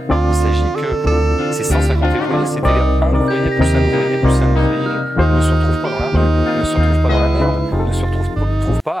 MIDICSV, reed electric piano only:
0, 0, Header, 1, 2, 480
1, 0, Start_track
1, 0, Tempo, 634921
1, 79, Time_signature, 4, 2, 24, 8
1, 6654, End_track
2, 0, Start_track
2, 0, Title_t, "Reed electric piano"
2, 0, Program_c, 0, 4
2, 0, Control_c, 0, 64, 127
2, 0, Note_on_c, 0, 48, 73
2, 0, Note_on_c, 0, 60, 64
2, 0, Note_on_c, 0, 63, 66
2, 0, Note_on_c, 0, 70, 69
2, 0, Note_on_c, 0, 72, 80
2, 0, Note_on_c, 0, 76, 65
2, 0, Note_on_c, 0, 77, 79
2, 68, Note_on_c, 0, 50, 94
2, 72, Note_off_c, 0, 60, 0
2, 72, Note_on_c, 0, 60, 90
2, 77, Note_on_c, 0, 65, 83
2, 81, Note_on_c, 0, 69, 85
2, 84, Note_on_c, 0, 74, 104
2, 88, Note_off_c, 0, 63, 0
2, 88, Control_c, 0, 64, 0
2, 89, Note_off_c, 0, 76, 0
2, 91, Note_off_c, 0, 70, 0
2, 92, Note_off_c, 0, 48, 0
2, 94, Note_off_c, 0, 77, 0
2, 95, Note_off_c, 0, 72, 0
2, 211, Control_c, 0, 64, 127
2, 712, Note_off_c, 0, 50, 0
2, 715, Note_off_c, 0, 60, 0
2, 717, Note_off_c, 0, 65, 0
2, 719, Note_off_c, 0, 69, 0
2, 721, Note_off_c, 0, 74, 0
2, 788, Note_on_c, 0, 50, 71
2, 794, Note_on_c, 0, 60, 62
2, 798, Note_on_c, 0, 64, 50
2, 799, Note_on_c, 0, 69, 65
2, 805, Note_on_c, 0, 74, 76
2, 843, Note_on_c, 0, 65, 66
2, 851, Note_off_c, 0, 64, 0
2, 1645, Note_off_c, 0, 50, 0
2, 1648, Note_off_c, 0, 60, 0
2, 1650, Note_off_c, 0, 69, 0
2, 1653, Note_off_c, 0, 74, 0
2, 1672, Note_off_c, 0, 65, 0
2, 1749, Note_on_c, 0, 50, 74
2, 1753, Note_on_c, 0, 60, 68
2, 1758, Note_on_c, 0, 65, 67
2, 1760, Note_on_c, 0, 69, 71
2, 1765, Note_on_c, 0, 74, 80
2, 1967, Note_off_c, 0, 50, 0
2, 1968, Note_off_c, 0, 60, 0
2, 1971, Note_off_c, 0, 65, 0
2, 1972, Note_off_c, 0, 69, 0
2, 1975, Note_off_c, 0, 74, 0
2, 1984, Note_on_c, 0, 48, 100
2, 1990, Note_on_c, 0, 60, 89
2, 1992, Note_on_c, 0, 63, 85
2, 2001, Note_on_c, 0, 70, 85
2, 2003, Note_on_c, 0, 74, 103
2, 2009, Control_c, 0, 64, 0
2, 2132, Control_c, 0, 64, 127
2, 2313, Note_off_c, 0, 48, 0
2, 2316, Note_off_c, 0, 60, 0
2, 2317, Note_off_c, 0, 63, 0
2, 2322, Note_off_c, 0, 70, 0
2, 2322, Note_off_c, 0, 74, 0
2, 2360, Note_on_c, 0, 48, 71
2, 2367, Note_on_c, 0, 60, 63
2, 2370, Note_on_c, 0, 63, 60
2, 2373, Note_on_c, 0, 70, 63
2, 2379, Note_on_c, 0, 74, 73
2, 2673, Note_off_c, 0, 48, 0
2, 2677, Note_off_c, 0, 60, 0
2, 2678, Note_off_c, 0, 63, 0
2, 2680, Note_off_c, 0, 70, 0
2, 2683, Note_off_c, 0, 74, 0
2, 2713, Note_on_c, 0, 48, 79
2, 2720, Note_on_c, 0, 60, 68
2, 2720, Note_on_c, 0, 63, 69
2, 2729, Note_on_c, 0, 70, 68
2, 2730, Note_on_c, 0, 75, 85
2, 3141, Note_off_c, 0, 48, 0
2, 3144, Note_off_c, 0, 60, 0
2, 3144, Note_off_c, 0, 63, 0
2, 3149, Note_off_c, 0, 70, 0
2, 3149, Note_off_c, 0, 75, 0
2, 3193, Note_on_c, 0, 48, 78
2, 3198, Note_on_c, 0, 60, 74
2, 3201, Note_on_c, 0, 63, 68
2, 3208, Note_on_c, 0, 70, 70
2, 3210, Note_on_c, 0, 74, 82
2, 3834, Note_off_c, 0, 48, 0
2, 3836, Note_off_c, 0, 60, 0
2, 3838, Note_off_c, 0, 63, 0
2, 3841, Note_off_c, 0, 70, 0
2, 3842, Note_off_c, 0, 74, 0
2, 3904, Note_on_c, 0, 51, 96
2, 3910, Note_on_c, 0, 58, 87
2, 3915, Note_on_c, 0, 65, 92
2, 3921, Note_on_c, 0, 67, 85
2, 3924, Note_on_c, 0, 72, 107
2, 3925, Control_c, 0, 64, 0
2, 4041, Control_c, 0, 64, 127
2, 4549, Note_off_c, 0, 51, 0
2, 4552, Note_off_c, 0, 58, 0
2, 4555, Note_off_c, 0, 65, 0
2, 4558, Note_off_c, 0, 67, 0
2, 4559, Note_off_c, 0, 72, 0
2, 4630, Note_on_c, 0, 51, 68
2, 4633, Note_on_c, 0, 58, 65
2, 4638, Note_on_c, 0, 65, 64
2, 4644, Note_on_c, 0, 67, 65
2, 4646, Note_on_c, 0, 72, 79
2, 5354, Note_off_c, 0, 51, 0
2, 5355, Note_off_c, 0, 58, 0
2, 5358, Note_off_c, 0, 65, 0
2, 5361, Note_off_c, 0, 67, 0
2, 5362, Note_off_c, 0, 72, 0
2, 5367, Control_c, 0, 64, 0
2, 5481, Control_c, 0, 64, 127
2, 5593, Note_on_c, 0, 49, 91
2, 5596, Note_on_c, 0, 56, 79
2, 5600, Note_on_c, 0, 63, 80
2, 5606, Note_on_c, 0, 71, 96
2, 5607, Note_on_c, 0, 64, 84
2, 5809, Note_off_c, 0, 49, 0
2, 5810, Note_off_c, 0, 56, 0
2, 5812, Note_off_c, 0, 63, 0
2, 5815, Note_off_c, 0, 71, 0
2, 5816, Note_off_c, 0, 64, 0
2, 5825, Note_on_c, 0, 53, 77
2, 5836, Note_on_c, 0, 60, 73
2, 5838, Note_on_c, 0, 63, 75
2, 5840, Note_on_c, 0, 67, 75
2, 5844, Note_on_c, 0, 68, 72
2, 5848, Control_c, 0, 64, 0
2, 5893, Note_on_c, 0, 69, 90
2, 5894, Note_off_c, 0, 68, 0
2, 5962, Control_c, 0, 64, 127
2, 6472, Note_off_c, 0, 53, 0
2, 6477, Note_off_c, 0, 60, 0
2, 6479, Note_off_c, 0, 63, 0
2, 6479, Note_off_c, 0, 67, 0
2, 6506, Note_off_c, 0, 69, 0
2, 6557, Note_on_c, 0, 53, 63
2, 6559, Note_on_c, 0, 60, 61
2, 6567, Note_on_c, 0, 63, 59
2, 6570, Note_on_c, 0, 67, 57
2, 6572, Note_on_c, 0, 68, 59
2, 6619, Note_off_c, 0, 68, 0
2, 6620, Note_on_c, 0, 69, 67
2, 6654, Note_off_c, 0, 53, 0
2, 6654, Note_off_c, 0, 60, 0
2, 6654, Note_off_c, 0, 63, 0
2, 6654, Note_off_c, 0, 67, 0
2, 6654, Note_off_c, 0, 69, 0
2, 6654, End_track
0, 0, End_of_file